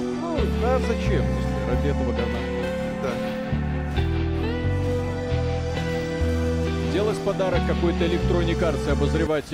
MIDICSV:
0, 0, Header, 1, 6, 480
1, 0, Start_track
1, 0, Tempo, 895522
1, 207, Time_signature, 4, 2, 24, 8
1, 4967, End_track
2, 0, Start_track
2, 0, Title_t, "String machine"
2, 0, Program_c, 0, 50
2, 0, Note_on_c, 0, 71, 84
2, 0, Note_on_c, 0, 76, 71
2, 0, Note_on_c, 0, 79, 73
2, 0, Note_on_c, 0, 86, 89
2, 184, Note_off_c, 0, 86, 0
2, 188, Note_off_c, 0, 76, 0
2, 189, Note_off_c, 0, 71, 0
2, 189, Note_off_c, 0, 79, 0
2, 202, Note_on_c, 0, 81, 80
2, 202, Note_on_c, 0, 86, 101
2, 203, Note_on_c, 0, 78, 73
2, 204, Note_on_c, 0, 60, 82
2, 1155, Note_off_c, 0, 86, 0
2, 2106, Note_off_c, 0, 60, 0
2, 2106, Note_off_c, 0, 78, 0
2, 2106, Note_off_c, 0, 81, 0
2, 2124, Note_on_c, 0, 71, 82
2, 2124, Note_on_c, 0, 86, 103
2, 2126, Note_on_c, 0, 76, 75
2, 2127, Note_on_c, 0, 79, 76
2, 4027, Note_off_c, 0, 71, 0
2, 4027, Note_off_c, 0, 86, 0
2, 4028, Note_off_c, 0, 76, 0
2, 4028, Note_off_c, 0, 79, 0
2, 4044, Note_on_c, 0, 86, 90
2, 4045, Note_on_c, 0, 78, 86
2, 4046, Note_on_c, 0, 72, 82
2, 4046, Note_on_c, 0, 81, 78
2, 4967, Note_off_c, 0, 72, 0
2, 4967, Note_off_c, 0, 78, 0
2, 4967, Note_off_c, 0, 81, 0
2, 4967, Note_off_c, 0, 86, 0
2, 4967, End_track
3, 0, Start_track
3, 0, Title_t, "Electric slide guitar"
3, 0, Program_c, 1, 29
3, 0, Note_on_c, 1, 66, 82
3, 65, Note_off_c, 1, 66, 0
3, 207, Note_on_c, 1, 69, 110
3, 448, Note_on_c, 1, 72, 111
3, 455, Note_off_c, 1, 69, 0
3, 1171, Note_off_c, 1, 72, 0
3, 1173, Note_on_c, 1, 71, 109
3, 1409, Note_off_c, 1, 71, 0
3, 1411, Note_on_c, 1, 72, 96
3, 1868, Note_off_c, 1, 72, 0
3, 2132, Note_on_c, 1, 67, 94
3, 2375, Note_on_c, 1, 71, 91
3, 2377, Note_off_c, 1, 67, 0
3, 3086, Note_off_c, 1, 71, 0
3, 3093, Note_on_c, 1, 71, 96
3, 3576, Note_on_c, 1, 67, 86
3, 3584, Note_off_c, 1, 71, 0
3, 3910, Note_off_c, 1, 67, 0
3, 4053, Note_on_c, 1, 66, 100
3, 4274, Note_off_c, 1, 66, 0
3, 4291, Note_on_c, 1, 69, 89
3, 4967, Note_off_c, 1, 69, 0
3, 4967, End_track
4, 0, Start_track
4, 0, Title_t, "Overdriven electric guitar"
4, 0, Program_c, 2, 29
4, 0, Note_on_c, 2, 52, 67
4, 0, Note_on_c, 2, 59, 69
4, 0, Note_on_c, 2, 62, 62
4, 0, Note_on_c, 2, 67, 62
4, 192, Note_off_c, 2, 52, 0
4, 194, Note_on_c, 2, 50, 79
4, 206, Note_off_c, 2, 59, 0
4, 209, Note_on_c, 2, 57, 85
4, 215, Note_off_c, 2, 67, 0
4, 218, Note_off_c, 2, 62, 0
4, 220, Note_on_c, 2, 60, 90
4, 234, Note_on_c, 2, 66, 93
4, 1155, Note_off_c, 2, 50, 0
4, 1157, Note_on_c, 2, 50, 64
4, 1159, Note_off_c, 2, 57, 0
4, 1166, Note_on_c, 2, 57, 73
4, 1169, Note_off_c, 2, 60, 0
4, 1175, Note_off_c, 2, 66, 0
4, 1175, Note_on_c, 2, 60, 74
4, 1182, Note_on_c, 2, 66, 80
4, 1637, Note_off_c, 2, 50, 0
4, 1639, Note_on_c, 2, 50, 59
4, 1643, Note_off_c, 2, 57, 0
4, 1650, Note_on_c, 2, 57, 60
4, 1651, Note_off_c, 2, 60, 0
4, 1655, Note_off_c, 2, 66, 0
4, 1658, Note_on_c, 2, 60, 62
4, 1666, Note_on_c, 2, 66, 67
4, 2119, Note_off_c, 2, 50, 0
4, 2121, Note_on_c, 2, 52, 87
4, 2127, Note_off_c, 2, 57, 0
4, 2129, Note_on_c, 2, 59, 94
4, 2133, Note_off_c, 2, 60, 0
4, 2135, Note_on_c, 2, 62, 96
4, 2137, Note_off_c, 2, 66, 0
4, 2140, Note_on_c, 2, 67, 83
4, 2834, Note_off_c, 2, 67, 0
4, 2841, Note_on_c, 2, 67, 49
4, 2844, Note_off_c, 2, 52, 0
4, 2848, Note_off_c, 2, 59, 0
4, 2852, Note_off_c, 2, 62, 0
4, 2854, Note_on_c, 2, 62, 50
4, 2866, Note_on_c, 2, 59, 43
4, 3079, Note_on_c, 2, 52, 75
4, 3083, Note_off_c, 2, 59, 0
4, 3084, Note_off_c, 2, 67, 0
4, 3089, Note_on_c, 2, 59, 71
4, 3091, Note_off_c, 2, 62, 0
4, 3096, Note_on_c, 2, 62, 73
4, 3104, Note_on_c, 2, 67, 77
4, 3551, Note_off_c, 2, 52, 0
4, 3558, Note_on_c, 2, 52, 61
4, 3563, Note_off_c, 2, 59, 0
4, 3569, Note_on_c, 2, 59, 61
4, 3574, Note_off_c, 2, 62, 0
4, 3576, Note_off_c, 2, 67, 0
4, 3577, Note_on_c, 2, 62, 58
4, 3583, Note_on_c, 2, 67, 69
4, 4032, Note_off_c, 2, 52, 0
4, 4034, Note_on_c, 2, 50, 89
4, 4048, Note_off_c, 2, 59, 0
4, 4050, Note_on_c, 2, 57, 86
4, 4055, Note_off_c, 2, 67, 0
4, 4060, Note_off_c, 2, 62, 0
4, 4062, Note_on_c, 2, 60, 89
4, 4074, Note_on_c, 2, 66, 95
4, 4967, Note_off_c, 2, 50, 0
4, 4967, Note_off_c, 2, 57, 0
4, 4967, Note_off_c, 2, 60, 0
4, 4967, Note_off_c, 2, 66, 0
4, 4967, End_track
5, 0, Start_track
5, 0, Title_t, "Clean electric guitar"
5, 0, Program_c, 3, 27
5, 0, Note_on_c, 3, 52, 85
5, 0, Note_on_c, 3, 59, 64
5, 0, Note_on_c, 3, 62, 63
5, 84, Note_off_c, 3, 62, 0
5, 87, Note_on_c, 3, 62, 64
5, 203, Note_off_c, 3, 52, 0
5, 205, Note_on_c, 3, 54, 90
5, 254, Note_off_c, 3, 59, 0
5, 327, Note_off_c, 3, 62, 0
5, 329, Note_on_c, 3, 60, 65
5, 447, Note_on_c, 3, 57, 66
5, 564, Note_off_c, 3, 60, 0
5, 570, Note_on_c, 3, 60, 64
5, 681, Note_off_c, 3, 57, 0
5, 687, Note_on_c, 3, 57, 70
5, 804, Note_off_c, 3, 60, 0
5, 811, Note_on_c, 3, 60, 64
5, 925, Note_off_c, 3, 57, 0
5, 931, Note_on_c, 3, 57, 65
5, 1047, Note_off_c, 3, 60, 0
5, 1053, Note_on_c, 3, 60, 49
5, 1164, Note_off_c, 3, 54, 0
5, 1170, Note_on_c, 3, 54, 89
5, 1284, Note_off_c, 3, 60, 0
5, 1290, Note_on_c, 3, 60, 55
5, 1403, Note_off_c, 3, 57, 0
5, 1409, Note_on_c, 3, 57, 63
5, 1522, Note_off_c, 3, 60, 0
5, 1528, Note_on_c, 3, 60, 58
5, 1644, Note_off_c, 3, 57, 0
5, 1651, Note_on_c, 3, 57, 62
5, 1762, Note_off_c, 3, 60, 0
5, 1769, Note_on_c, 3, 60, 60
5, 1882, Note_off_c, 3, 57, 0
5, 1888, Note_on_c, 3, 57, 57
5, 2002, Note_off_c, 3, 60, 0
5, 2008, Note_on_c, 3, 60, 58
5, 2124, Note_off_c, 3, 54, 0
5, 2126, Note_on_c, 3, 52, 83
5, 2176, Note_off_c, 3, 57, 0
5, 2176, Note_off_c, 3, 60, 0
5, 2249, Note_on_c, 3, 62, 61
5, 2370, Note_on_c, 3, 59, 68
5, 2487, Note_off_c, 3, 62, 0
5, 2489, Note_on_c, 3, 62, 61
5, 2602, Note_off_c, 3, 59, 0
5, 2608, Note_on_c, 3, 59, 67
5, 2725, Note_off_c, 3, 62, 0
5, 2727, Note_on_c, 3, 62, 68
5, 2842, Note_off_c, 3, 59, 0
5, 2849, Note_on_c, 3, 59, 61
5, 2969, Note_off_c, 3, 62, 0
5, 2971, Note_on_c, 3, 62, 51
5, 3084, Note_off_c, 3, 52, 0
5, 3091, Note_on_c, 3, 52, 88
5, 3206, Note_off_c, 3, 62, 0
5, 3208, Note_on_c, 3, 62, 60
5, 3324, Note_off_c, 3, 59, 0
5, 3331, Note_on_c, 3, 59, 68
5, 3445, Note_off_c, 3, 62, 0
5, 3447, Note_on_c, 3, 62, 67
5, 3560, Note_off_c, 3, 59, 0
5, 3566, Note_on_c, 3, 59, 57
5, 3684, Note_off_c, 3, 62, 0
5, 3687, Note_on_c, 3, 62, 68
5, 3801, Note_off_c, 3, 59, 0
5, 3808, Note_on_c, 3, 59, 58
5, 3923, Note_off_c, 3, 62, 0
5, 3925, Note_on_c, 3, 62, 61
5, 4043, Note_off_c, 3, 52, 0
5, 4045, Note_on_c, 3, 54, 83
5, 4096, Note_off_c, 3, 59, 0
5, 4164, Note_off_c, 3, 62, 0
5, 4166, Note_on_c, 3, 60, 61
5, 4286, Note_on_c, 3, 57, 69
5, 4401, Note_off_c, 3, 60, 0
5, 4408, Note_on_c, 3, 60, 64
5, 4519, Note_off_c, 3, 57, 0
5, 4525, Note_on_c, 3, 57, 72
5, 4640, Note_off_c, 3, 60, 0
5, 4646, Note_on_c, 3, 60, 66
5, 4758, Note_off_c, 3, 57, 0
5, 4765, Note_on_c, 3, 57, 61
5, 4880, Note_off_c, 3, 60, 0
5, 4886, Note_on_c, 3, 60, 54
5, 4967, Note_off_c, 3, 54, 0
5, 4967, Note_off_c, 3, 57, 0
5, 4967, Note_off_c, 3, 60, 0
5, 4967, End_track
6, 0, Start_track
6, 0, Title_t, "Picked electric bass"
6, 0, Program_c, 4, 34
6, 206, Note_on_c, 4, 38, 104
6, 548, Note_off_c, 4, 38, 0
6, 568, Note_on_c, 4, 36, 86
6, 910, Note_off_c, 4, 36, 0
6, 925, Note_on_c, 4, 38, 92
6, 1865, Note_off_c, 4, 38, 0
6, 1889, Note_on_c, 4, 38, 87
6, 2116, Note_off_c, 4, 38, 0
6, 2127, Note_on_c, 4, 28, 91
6, 2469, Note_off_c, 4, 28, 0
6, 2488, Note_on_c, 4, 30, 76
6, 2830, Note_off_c, 4, 30, 0
6, 2849, Note_on_c, 4, 28, 84
6, 3307, Note_off_c, 4, 28, 0
6, 3327, Note_on_c, 4, 40, 99
6, 3786, Note_off_c, 4, 40, 0
6, 4044, Note_on_c, 4, 38, 100
6, 4388, Note_off_c, 4, 38, 0
6, 4407, Note_on_c, 4, 36, 84
6, 4749, Note_off_c, 4, 36, 0
6, 4770, Note_on_c, 4, 38, 92
6, 4967, Note_off_c, 4, 38, 0
6, 4967, End_track
0, 0, End_of_file